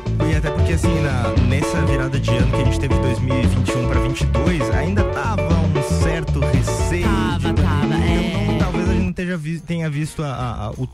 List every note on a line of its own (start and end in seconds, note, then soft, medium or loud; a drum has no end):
0.05 0.26 A1 medium
0.05 muted clean electric guitar stroke soft
0.05 closed hi-hat medium
0.20 0.31 F#4 medium
0.20 0.31 A4 medium
0.20 0.32 D5 medium
0.20 closed hi-hat soft
0.32 muted clean electric guitar stroke soft
0.32 kick loud
0.32 closed hi-hat loud
0.32 high tom medium
0.46 0.56 F#4 medium
0.46 0.58 A4 medium
0.46 0.59 D5 medium
0.46 closed hi-hat soft
0.58 0.77 F1 medium
0.58 0.73 F#4 medium
0.58 0.72 A4 medium
0.58 0.72 E5 medium
0.58 mid tom loud
0.58 open hi-hat medium
0.72 muted clean electric guitar stroke soft
0.72 closed hi-hat soft
0.72 floor tom medium
0.83 1.03 F#1 loud
0.83 1.08 E4 medium
0.83 1.08 A4 medium
0.83 1.09 C#5 medium
0.83 kick loud
0.83 crash medium
0.99 closed hi-hat soft
1.10 1.29 F#1 loud
1.10 muted clean electric guitar stroke soft
1.10 closed hi-hat medium
1.24 1.35 E4 soft
1.24 1.35 A4 medium
1.24 1.36 C#5 medium
1.24 closed hi-hat medium
1.36 1.55 F#2 loud
1.36 muted clean electric guitar stroke soft
1.36 kick loud
1.36 snare loud
1.36 closed hi-hat medium
1.50 muted clean electric guitar stroke soft
1.50 closed hi-hat medium
1.62 1.77 E4 medium
1.62 1.76 A4 medium
1.62 1.75 C#5 loud
1.62 open hi-hat medium
1.76 1.85 E2 medium
1.76 1.86 E4 medium
1.76 1.87 A4 medium
1.76 1.88 C#5 medium
1.76 snare soft
1.76 closed hi-hat medium
1.87 2.06 E4 medium
1.87 2.02 A4 medium
1.87 2.01 C#5 loud
1.87 kick loud
1.87 closed hi-hat medium
2.02 muted clean electric guitar stroke soft
2.02 closed hi-hat soft
2.14 2.33 A1 medium
2.14 muted clean electric guitar stroke soft
2.14 closed hi-hat medium
2.28 2.38 E4 medium
2.28 2.39 A4 medium
2.28 2.40 C#5 medium
2.28 closed hi-hat soft
2.39 2.67 A1 loud
2.39 kick loud
2.39 snare loud
2.39 closed hi-hat loud
2.53 2.64 E4 medium
2.53 2.65 A4 medium
2.53 2.66 C#5 medium
2.53 closed hi-hat soft
2.65 2.84 F1 medium
2.65 2.80 E4 medium
2.65 2.79 A4 medium
2.65 2.79 E5 medium
2.65 kick medium
2.65 closed hi-hat medium
2.80 muted clean electric guitar stroke medium
2.80 closed hi-hat soft
2.90 3.10 F#1 loud
2.90 3.15 E4 medium
2.90 3.15 A4 medium
2.90 3.16 C#5 loud
2.90 kick loud
2.90 closed hi-hat medium
3.06 closed hi-hat soft
3.16 3.36 F#1 loud
3.16 muted clean electric guitar stroke medium
3.16 closed hi-hat medium
3.30 3.41 E4 soft
3.30 3.42 A4 soft
3.30 3.42 C#5 medium
3.30 closed hi-hat medium
3.42 3.62 F#2 loud
3.42 muted clean electric guitar stroke soft
3.42 kick loud
3.42 snare loud
3.42 closed hi-hat medium
3.57 muted clean electric guitar stroke soft
3.57 closed hi-hat medium
3.68 3.83 E4 medium
3.68 3.83 A4 medium
3.68 3.82 C#5 loud
3.68 open hi-hat medium
3.83 3.92 B1 medium
3.83 3.93 E4 medium
3.83 3.94 A4 medium
3.83 3.95 C#5 medium
3.83 snare soft
3.83 closed hi-hat soft
3.94 4.13 E4 medium
3.94 4.09 A4 medium
3.94 4.08 C#5 loud
3.94 kick loud
3.94 closed hi-hat medium
4.09 muted clean electric guitar stroke soft
4.09 closed hi-hat soft
4.20 4.40 C#2 medium
4.20 muted clean electric guitar stroke medium
4.20 closed hi-hat medium
4.35 4.45 E4 medium
4.35 4.46 A4 medium
4.35 4.46 C#5 medium
4.35 closed hi-hat medium
4.46 kick loud
4.46 snare loud
4.46 closed hi-hat medium
4.61 4.72 E4 medium
4.61 4.72 A4 medium
4.61 4.73 C#5 medium
4.61 closed hi-hat soft
4.72 5.10 F#1 medium
4.72 4.87 F#4 medium
4.72 4.87 A4 medium
4.72 4.86 E5 medium
4.72 kick medium
4.72 closed hi-hat medium
4.87 muted clean electric guitar stroke medium
4.87 closed hi-hat soft
4.98 5.22 F#4 medium
4.98 5.23 A4 medium
4.98 5.23 D5 loud
4.98 kick loud
4.98 closed hi-hat medium
5.13 closed hi-hat soft
5.24 5.43 F#1 loud
5.24 muted clean electric guitar stroke soft
5.24 closed hi-hat medium
5.38 5.48 F#4 soft
5.38 5.49 A4 medium
5.38 5.49 D5 medium
5.38 closed hi-hat soft
5.49 5.69 F#2 loud
5.49 muted clean electric guitar stroke soft
5.49 kick loud
5.49 snare loud
5.49 closed hi-hat medium
5.64 muted clean electric guitar stroke soft
5.64 closed hi-hat medium
5.75 5.90 F#4 loud
5.75 5.89 A4 loud
5.75 5.88 D5 loud
5.75 open hi-hat medium
5.90 5.99 E2 loud
5.90 5.99 F#4 medium
5.90 6.01 A4 medium
5.90 6.01 D5 medium
5.90 snare soft
5.90 closed hi-hat medium
6.01 6.22 F#4 medium
6.01 6.16 A4 medium
6.01 6.15 D5 medium
6.01 kick loud
6.01 closed hi-hat medium
6.16 muted clean electric guitar stroke soft
6.16 closed hi-hat soft
6.27 6.47 D2 medium
6.27 muted clean electric guitar stroke medium
6.27 closed hi-hat medium
6.42 6.52 F#4 medium
6.42 6.53 A4 medium
6.42 6.54 D5 medium
6.42 closed hi-hat soft
6.53 6.73 A1 medium
6.53 muted clean electric guitar stroke soft
6.53 kick loud
6.53 snare loud
6.53 closed hi-hat medium
6.67 6.78 F#4 medium
6.67 6.78 A4 medium
6.67 6.80 D5 medium
6.67 closed hi-hat soft
6.79 7.05 F1 medium
6.79 6.94 F#4 medium
6.79 6.94 A4 medium
6.79 6.93 E5 medium
6.79 kick loud
6.79 closed hi-hat medium
6.94 muted clean electric guitar stroke soft
6.94 closed hi-hat soft
7.04 7.24 F#1 loud
7.04 7.29 A3 medium
7.04 7.29 E4 medium
7.04 7.30 G#4 loud
7.04 kick loud
7.04 closed hi-hat medium
7.19 closed hi-hat soft
7.30 7.50 F#1 loud
7.30 muted clean electric guitar stroke soft
7.30 closed hi-hat medium
7.45 7.56 A3 soft
7.45 7.56 E4 medium
7.45 7.57 G#4 medium
7.45 closed hi-hat medium
7.57 7.76 F#2 medium
7.57 muted clean electric guitar stroke medium
7.57 kick loud
7.57 snare loud
7.57 closed hi-hat medium
7.71 muted clean electric guitar stroke soft
7.71 closed hi-hat medium
7.82 7.97 A3 medium
7.82 7.96 E4 medium
7.82 7.95 G#4 medium
7.82 open hi-hat medium
7.96 8.06 E2 medium
7.96 8.07 A3 medium
7.96 8.08 E4 medium
7.96 8.08 G#4 medium
7.96 snare soft
7.96 closed hi-hat soft
8.07 8.27 A3 medium
8.07 8.23 E4 loud
8.07 8.21 G#4 medium
8.07 kick loud
8.07 closed hi-hat medium
8.23 muted clean electric guitar stroke medium
8.23 closed hi-hat soft
8.34 8.54 A1 medium
8.34 muted clean electric guitar stroke soft
8.34 closed hi-hat medium
8.49 8.59 A3 soft
8.49 8.60 E4 medium
8.49 8.60 G#4 medium
8.49 closed hi-hat medium
8.60 muted clean electric guitar stroke soft
8.60 kick loud
8.60 snare loud
8.60 closed hi-hat loud
8.74 8.84 A3 medium
8.74 8.85 E4 medium
8.74 8.87 G#4 medium
8.74 closed hi-hat soft
8.86 9.05 F1 medium
8.86 9.01 A3 medium
8.86 9.01 E4 medium
8.86 9.00 A4 medium
8.86 kick medium
8.86 open hi-hat medium
9.01 muted clean electric guitar stroke soft
9.01 closed hi-hat soft